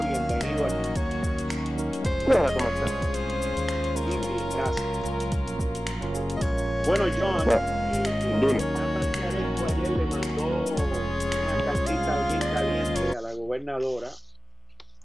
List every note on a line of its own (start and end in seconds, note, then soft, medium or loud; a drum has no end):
0.00 0.38 D#2 medium
0.00 2.03 D#3 medium
0.00 0.64 F#3 medium
0.00 2.03 A#3 medium
0.00 0.65 C#4 medium
0.00 6.37 C#4 medium
0.00 0.66 D#4 medium
0.00 2.03 F#4 medium
0.00 0.67 A#4 medium
0.00 0.44 F5 loud
0.00 closed hi-hat soft
0.15 shaker medium
0.29 kick medium
0.29 closed hi-hat soft
0.29 shaker soft
0.41 0.68 C#2 medium
0.41 0.98 D#5 medium
0.41 finger snap medium
0.41 closed hi-hat medium
0.41 shaker soft
0.58 shaker soft
0.65 0.91 A#1 medium
0.65 1.73 F#3 medium
0.65 1.74 C#4 medium
0.69 1.75 D#4 medium
0.69 1.76 A#4 loud
0.69 shaker medium
0.84 closed hi-hat soft
0.84 shaker soft
0.96 1.89 D#2 medium
0.96 1.51 C#5 medium
0.96 kick medium
0.96 closed hi-hat soft
0.96 shaker soft
1.11 closed hi-hat soft
1.23 kick medium
1.23 shaker medium
1.38 closed hi-hat soft
1.38 shaker soft
1.50 finger snap medium
1.50 closed hi-hat medium
1.50 shaker soft
1.66 closed hi-hat soft
1.76 2.01 F#3 medium
1.76 2.02 C#4 medium
1.76 2.02 D#4 medium
1.76 2.03 A#4 medium
1.76 shaker medium
1.93 closed hi-hat soft
1.93 shaker soft
2.01 2.86 F1 loud
2.01 2.82 G#3 medium
2.01 2.83 C#4 medium
2.01 6.37 F4 medium
2.01 4.20 G#4 medium
2.01 kick loud
2.01 closed hi-hat medium
2.06 2.84 F4 medium
2.06 2.45 C5 loud
2.06 2.85 C5 medium
2.06 shaker soft
2.20 closed hi-hat soft
2.33 shaker medium
2.48 2.59 D#5 loud
2.48 closed hi-hat soft
2.48 shaker soft
2.59 3.16 C#5 loud
2.59 finger snap medium
2.59 closed hi-hat medium
2.59 shaker soft
2.76 shaker soft
2.83 3.52 C2 medium
2.83 3.91 G#3 medium
2.83 3.92 C#4 medium
2.88 3.93 F4 medium
2.88 3.95 C5 medium
2.88 shaker medium
3.02 kick medium
3.02 closed hi-hat soft
3.02 shaker soft
3.14 3.98 C5 loud
3.14 closed hi-hat medium
3.14 shaker soft
3.30 closed hi-hat soft
3.42 shaker medium
3.57 4.23 D#2 medium
3.57 closed hi-hat soft
3.57 shaker soft
3.69 finger snap medium
3.69 closed hi-hat medium
3.69 shaker soft
3.84 closed hi-hat soft
3.94 4.19 G#3 medium
3.94 4.20 C#4 medium
3.94 4.21 F4 medium
3.94 5.87 A#4 medium
3.94 4.21 C5 medium
3.94 shaker medium
4.11 closed hi-hat soft
4.11 shaker soft
4.20 4.74 F#1 medium
4.20 5.00 F#3 medium
4.20 6.39 F#3 medium
4.20 5.02 C#4 medium
4.20 6.39 A#4 medium
4.20 closed hi-hat medium
4.20 shaker soft
4.24 5.03 F4 medium
4.24 5.04 A#4 medium
4.38 closed hi-hat soft
4.38 shaker soft
4.51 shaker medium
4.66 kick medium
4.66 closed hi-hat soft
4.66 shaker soft
4.77 5.00 C#2 medium
4.77 finger snap loud
4.77 closed hi-hat medium
4.77 shaker soft
4.94 shaker soft
5.02 5.48 C#2 medium
5.02 5.98 F#3 medium
5.02 5.99 C#4 medium
5.02 shaker medium
5.06 6.00 F4 medium
5.06 6.01 A#4 medium
5.20 closed hi-hat soft
5.20 shaker soft
5.32 kick loud
5.32 closed hi-hat medium
5.32 shaker soft
5.48 5.98 A#1 medium
5.48 closed hi-hat soft
5.48 shaker soft
5.59 kick loud
5.59 shaker medium
5.75 closed hi-hat soft
5.75 shaker soft
5.87 finger snap loud
5.87 closed hi-hat medium
5.87 shaker soft
6.01 6.38 F#1 medium
6.01 6.10 F#3 medium
6.01 6.11 C#4 medium
6.01 6.11 F4 medium
6.01 6.12 A#4 medium
6.01 closed hi-hat soft
6.12 6.38 F#3 medium
6.12 6.38 C#4 medium
6.12 6.39 F4 medium
6.12 6.39 G#4 medium
6.12 shaker medium
6.30 closed hi-hat soft
6.30 shaker soft
6.37 7.19 G#3 medium
6.37 7.20 C#4 medium
6.37 6.44 D#5 medium
6.41 7.23 A#1 medium
6.41 8.57 G#3 medium
6.41 10.73 A#3 medium
6.41 12.92 C#4 medium
6.41 7.21 F4 medium
6.41 7.22 A#4 medium
6.41 7.53 C#5 loud
6.41 kick loud
6.41 closed hi-hat medium
6.41 shaker medium
6.58 shaker soft
6.84 closed hi-hat soft
6.84 shaker medium
6.96 finger snap loud
6.96 closed hi-hat medium
6.96 shaker medium
7.12 shaker soft
7.20 7.88 F1 medium
7.20 8.28 G#3 medium
7.20 8.29 C#4 medium
7.24 8.30 F4 medium
7.24 8.31 A#4 medium
7.39 kick loud
7.39 closed hi-hat soft
7.39 shaker medium
7.50 8.08 F5 loud
7.50 closed hi-hat medium
7.50 shaker medium
7.67 shaker soft
7.93 8.56 G#1 medium
7.93 closed hi-hat soft
7.93 shaker medium
8.05 8.60 D#5 loud
8.05 finger snap loud
8.05 closed hi-hat medium
8.05 shaker medium
8.21 closed hi-hat soft
8.21 shaker soft
8.30 8.56 G#3 medium
8.30 8.56 C#4 medium
8.30 8.57 F4 medium
8.30 8.57 A#4 medium
8.49 shaker medium
8.56 9.10 D#2 medium
8.56 10.76 D#3 medium
8.56 9.37 F#3 medium
8.56 9.38 C#4 medium
8.56 10.75 F#4 medium
8.56 closed hi-hat medium
8.60 9.39 D#4 medium
8.60 9.40 A#4 medium
8.60 9.65 C#5 medium
8.60 shaker medium
8.76 shaker soft
9.02 kick medium
9.02 closed hi-hat soft
9.02 shaker medium
9.14 9.41 C#2 medium
9.14 finger snap loud
9.14 closed hi-hat medium
9.14 shaker medium
9.30 shaker soft
9.38 9.64 A#1 medium
9.38 10.46 F#3 medium
9.38 10.47 C#4 medium
9.42 10.48 D#4 medium
9.42 10.49 A#4 loud
9.57 closed hi-hat soft
9.57 shaker medium
9.68 10.61 D#2 medium
9.68 kick loud
9.68 closed hi-hat medium
9.68 shaker medium
9.85 shaker soft
9.96 kick loud
10.11 closed hi-hat soft
10.11 shaker medium
10.23 finger snap loud
10.23 closed hi-hat medium
10.23 shaker medium
10.38 closed hi-hat soft
10.38 shaker soft
10.49 10.74 F#3 medium
10.49 10.74 C#4 medium
10.49 10.75 D#4 medium
10.49 10.76 A#4 loud
10.67 shaker medium
10.74 11.59 F1 loud
10.74 11.55 G#3 medium
10.74 11.56 C#4 medium
10.74 13.14 F4 medium
10.74 12.93 G#4 medium
10.74 kick loud
10.74 closed hi-hat medium
10.78 11.57 F4 medium
10.78 11.88 C#5 loud
10.78 11.58 C#5 medium
10.78 shaker medium
10.94 shaker soft
11.20 closed hi-hat soft
11.20 shaker medium
11.32 finger snap loud
11.32 closed hi-hat medium
11.32 shaker medium
11.49 shaker soft
11.56 12.25 C2 medium
11.56 12.64 G#3 medium
11.56 12.65 C#4 medium
11.61 12.66 F4 medium
11.61 12.67 C5 medium
11.75 kick loud
11.75 closed hi-hat soft
11.75 shaker medium
11.86 12.40 F5 loud
11.86 closed hi-hat medium
11.86 shaker medium
12.03 shaker soft
12.29 12.92 D#2 medium
12.29 closed hi-hat soft
12.29 shaker medium
12.41 12.97 D#5 loud
12.41 finger snap loud
12.41 closed hi-hat medium
12.41 shaker medium
12.57 closed hi-hat soft
12.57 shaker soft
12.66 12.92 G#3 medium
12.66 12.93 C#4 medium
12.66 12.93 F4 medium
12.66 12.94 C5 loud
12.85 shaker medium
12.92 13.14 F#1 medium
12.92 13.14 F#3 medium
12.92 13.14 C#4 medium
12.92 13.14 A#4 medium
12.92 13.14 C#5 medium
12.92 closed hi-hat medium
12.97 13.14 F4 medium
12.97 13.14 A#4 medium
12.97 shaker medium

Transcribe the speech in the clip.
Bienvenido aquí. Hola, ¿cómo estás? Bien, bien, gracias. Bueno, John, eh, Natalie Yaresco ayer le mandó una cartita bien caliente a la gobernadora.